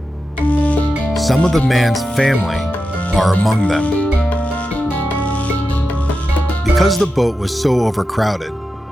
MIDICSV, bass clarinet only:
0, 0, Header, 1, 2, 480
1, 0, Start_track
1, 0, Key_signature, -1, "minor"
1, 0, Tempo, 394218
1, 459, Time_signature, 4, 2, 24, 8
1, 10642, End_track
2, 0, Start_track
2, 0, Title_t, "Bass clarinet"
2, 0, Program_c, 0, 71
2, 470, Note_on_c, 0, 62, 98
2, 1133, Note_off_c, 0, 62, 0
2, 1190, Note_on_c, 0, 57, 98
2, 1906, Note_on_c, 0, 60, 91
2, 1924, Note_off_c, 0, 57, 0
2, 2397, Note_on_c, 0, 58, 94
2, 2415, Note_off_c, 0, 60, 0
2, 2863, Note_off_c, 0, 58, 0
2, 2878, Note_on_c, 0, 57, 83
2, 3311, Note_off_c, 0, 57, 0
2, 3350, Note_on_c, 0, 55, 78
2, 3594, Note_on_c, 0, 53, 78
2, 3612, Note_off_c, 0, 55, 0
2, 3822, Note_off_c, 0, 53, 0
2, 3837, Note_on_c, 0, 53, 78
2, 4159, Note_off_c, 0, 53, 0
2, 4317, Note_on_c, 0, 62, 91
2, 5038, Note_on_c, 0, 58, 91
2, 5056, Note_off_c, 0, 62, 0
2, 5744, Note_off_c, 0, 58, 0
2, 5755, Note_on_c, 0, 62, 90
2, 5988, Note_on_c, 0, 60, 79
2, 6006, Note_off_c, 0, 62, 0
2, 6219, Note_off_c, 0, 60, 0
2, 6240, Note_on_c, 0, 61, 82
2, 7619, Note_off_c, 0, 61, 0
2, 8127, Note_on_c, 0, 65, 74
2, 8354, Note_off_c, 0, 65, 0
2, 10642, End_track
0, 0, End_of_file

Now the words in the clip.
Some of the man's family are among them. Because the boat was so overcrowded,